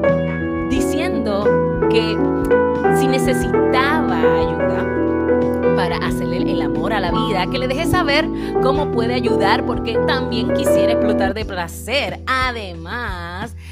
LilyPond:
<<
  \new Staff \with { instrumentName = "Grand piano" } { \time 4/4 \key e \dorian \tempo 4 = 85 << { r1 | r1 | r2 <a'' cis''' e'''>2 | r1 | } \\ { cis''2 b'8 a'4 b'8 | g'4 a'4 b'8 cis''4 b'8 | b'2.~ b'8 r8 | g'4 a'4 b'8. cis''16 d''4 | } >> }
  \new Staff \with { instrumentName = "Grand piano" } { \time 4/4 \key e \dorian e,8 e8 <cis' fis'>8 a8 e,8 e8 <cis' fis'>8 a8 | e,8 b,8 <d' e'>8 b8 e,8 b,8 <d' e'>8 b8 | e,8 b,8 <cis' e'>8 a8 e,8 b,8 <cis' e'>8 a8 | e,8 b,8 <d' e'>8 b8 e,8 b,8 <d' e'>8 b8 | }
>>